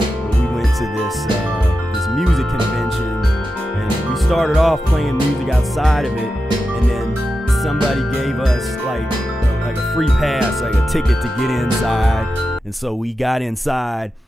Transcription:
Already playing: G4 A4 A5 C6
0.00 C2 C3 F3 A3 E4, snare, closed hi-hat
0.30 D2 D3 C4 D4 F4 A4, kick, closed hi-hat
0.64 D3 C4 F4 A4 A6, kick, closed hi-hat
0.81 C4 F4 A4
0.95 D3 C4 F4 A4 C6, closed hi-hat
1.13 D2 C4 F4 A4
1.28 A1 D3 C4 F4 A4 A6, snare, closed hi-hat
1.46 D6
1.60 F1 D3 C4 F4 A4, kick, closed hi-hat
1.78 C4 F4 A4 F6
1.94 F6, closed hi-hat
2.25 A1 D3 C4 F4 A4 D6 E6, kick, closed hi-hat
2.44 C4 F4 A4
2.57 A1 D3 C4 F4 A4 F6, snare, closed hi-hat
2.91 A1 D3 C4 F4 A4 F6, closed hi-hat
3.22 G1 G3 C4 F4 A#4 A5 G6, kick, closed hi-hat
3.41 F4 A#4, snare
3.45 C4
3.55 G3 C4 F4 A#4 A#5, closed hi-hat
3.73 G1 C4 F4 A#4
3.88 D2 G3 C4 F4 A#4, snare, closed hi-hat
4.07 D6
4.20 D2 G3 C4 F4, kick, closed hi-hat
4.24 A#4
4.38 C4 F4 A#4 F6
4.54 F6, kick, closed hi-hat
4.85 A#1 G3 C4 F4 D6, kick, closed hi-hat
4.89 A#4
5.04 C4 F4 A#4
5.19 D2 G3 C4 F4 A#4, snare, closed hi-hat
5.51 A#1 G3 C4 F4 A#4, kick, closed hi-hat
5.70 C4 F4 A#4
5.84 C2 C3 G3 A#3 E4 G4 G5 A#6, kick, closed hi-hat
6.01 A#3 E4, snare
6.06 G3
6.16 C3 G3 A#3 E4 A#5, closed hi-hat
6.33 C2 A#3 E4
6.38 G3
6.49 G1 C3 G3 A#3 E4 A#6, snare, closed hi-hat
6.68 D6
6.81 A#1 C3 G3 A#3, kick, closed hi-hat
6.85 E4
6.99 A#3 E4 E6
7.03 G3
7.16 E6 G6, closed hi-hat
7.46 A#1 C3 G3 A#3 E4 D6 F6, kick, closed hi-hat
7.64 G3 A#3 E4
7.79 A#1 C3 G3 A#3 E4 G6, snare, closed hi-hat
8.12 D2 C3 G3 A#3 E4 E6, closed hi-hat
8.30 A#3 E4
8.34 G3
8.45 C2 C3 F3 A3 E4 A4 A5 C6 A6, kick, closed hi-hat
8.63 F3 A3 E4, snare
8.77 C3 F3 A3 E4 C6, closed hi-hat
8.96 C2 F3 A3 E4
9.10 C2 C3 F3 A3 E4 A6, snare, closed hi-hat
9.29 E6
9.42 A1 C3 F3 A3 E4, kick, closed hi-hat
9.60 A3 E4 F6
9.64 F3
9.75 F6, closed hi-hat
10.06 D2 C3 F3 A3 E6, kick, closed hi-hat
10.11 E4
10.25 A3 E4
10.29 F3
10.40 C2 C3 F3 A3 E4 F6, snare, closed hi-hat
10.72 D2 D3 C4 D4 F4 A4 C6, kick, closed hi-hat
10.90 C4 F4 A4
11.04 D3 C4 F4 A4, kick, closed hi-hat
11.09 G6
11.22 C4 F4 A4, snare
11.37 D3 C4 F4 A4 C6, closed hi-hat
11.55 D2 C4 F4 A4
11.70 A1 D3 C4 F4 A4 G6, snare, closed hi-hat
11.90 D6
12.02 F1 D3 C4 F4, kick, closed hi-hat
12.06 A4
12.21 C4 F4 A4 F6
12.35 F6, closed hi-hat

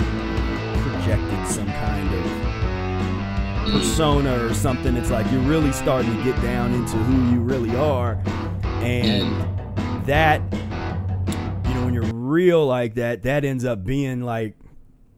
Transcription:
0.00 A1 A2 E3 A3, snare
0.18 A1 A2 E3 A3, ride
0.37 A1 A2 E3 A3, kick, ride
0.56 A1 A2 E3 A3, ride
0.74 A1 A2 E3 A3, kick, snare
0.93 F1 F2 C3 F3, floor tom
1.12 E1 E2 E3, kick, crash
1.30 F#1 F#2 F#3
1.49 E1 E2, snare, crash
1.67 D2 D3 D4
1.87 kick, crash
2.05 E1 E2 E3, kick
2.24 snare, crash
2.42 A1 A2 A3, kick
2.62 F#1 F#2 F#3, kick, crash
2.99 snare, crash
3.17 G1 G2 G3
3.37 kick, crash
3.55 A1 A2 A3, kick
3.74 snare, crash
3.93 kick
4.11 G1 G2 G3, kick, crash
4.30 A1 A2 A3
4.49 G1 G2, snare, crash
4.67 E2 E3 E4
4.87 kick, crash
5.06 G1 G2 G3, kick
5.24 snare, crash
5.43 C2 C3 C4, kick
5.62 C2 C3 C4, kick, crash
5.98 E2 E3 E4, snare, crash
6.18 D2 D3 D4
6.37 G1 G2 G3, kick, snare
6.73 E1 E2 E3, mid tom
6.92 floor tom
7.11 E1 E2 B2 E3, kick, floor tom
7.30 floor tom
7.49 B1, snare, floor tom
7.67 E1 E2 B2 E3, floor tom
7.86 E2, floor tom
8.05 E1, floor tom
8.24 E1 E2 B2 E3, snare, floor tom
8.43 B1, floor tom
8.63 E1 E2 B2 E3, kick, floor tom
8.81 E1, floor tom
9.00 E1, snare, floor tom
9.18 E1 E2 B2 E3, floor tom
9.39 E1, floor tom
9.57 B1, floor tom
9.75 E1 E2 B2 E3, snare, floor tom
9.95 E1, floor tom
10.14 E1 E2 B2 E3, kick, floor tom
10.33 floor tom
10.52 B1, snare, floor tom
10.70 E1 E2 B2 E3, floor tom
10.89 E2, floor tom
11.07 E1, floor tom
11.26 E1 E2 B2 E3, snare, floor tom
11.44 B1, floor tom
11.64 E1 E2 B2 E3, kick, floor tom
11.82 E1, floor tom
12.01 E1, snare, floor tom

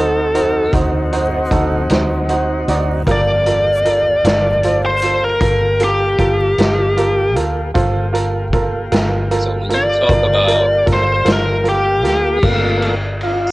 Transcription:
Already playing: D2 C4 D#4 F#4 A4 C5
0.35 D#4 F#4 C5, closed hi-hat
0.73 D2 D#4 F#4 C5, kick, closed hi-hat
1.12 D#4 F#4 C5, closed hi-hat
1.51 D2 D#4 F#4 A4, kick, closed hi-hat
1.89 D2 D#4 F#4 C5, snare, closed hi-hat
2.29 D#4 F#4 C5 F#5, closed hi-hat
2.68 D2 D#4 F#4 D5 A#5, closed hi-hat
3.06 G1 A#3 F4 G4 A4 A#4, kick, closed hi-hat
3.12 D5
3.46 F4 A4 A#4, closed hi-hat
3.85 F4 A4 A#4, closed hi-hat
4.24 G1 F4 A4 A#4, snare, closed hi-hat
4.63 F4 A4 C5, closed hi-hat
4.86 C5
5.02 F4 A4 C5, closed hi-hat
5.24 A#4
5.41 G1 F4 A4 A#4, kick, closed hi-hat
5.80 F4 A4 A#4, closed hi-hat
5.84 G4
6.19 G1 F4 A4 A#4, kick, closed hi-hat
6.58 G1 F4 A4 A#4, snare, closed hi-hat
6.97 F4 A4 A#4, closed hi-hat
7.35 D2 F4 A4 A#4, closed hi-hat
7.74 G1 A#3 F4 G4 A4 C5, kick, closed hi-hat
8.13 F4 A4 A#4, closed hi-hat
8.53 F4 A4 A#4, kick, closed hi-hat
8.92 G1 F4 A4 A#4, snare, closed hi-hat
9.31 F4 A4 A#4, closed hi-hat
9.69 F4 A4 A#4, closed hi-hat
9.75 D5
10.09 G1 F4 A4 A#4, kick, closed hi-hat
10.47 F4 A4 A#4, closed hi-hat
10.86 G1 F4 A4 A#4, kick, snare, closed hi-hat
10.93 C5
11.25 G1 F4 A4 A#4, snare, closed hi-hat
11.33 A#4
11.64 F4 A4 A#4, closed hi-hat
11.69 G4
12.03 D2 F4 A4 A#4, snare, closed hi-hat
12.43 G1 A3 A#3 F4, kick, crash
12.82 ride
13.21 F4, ride

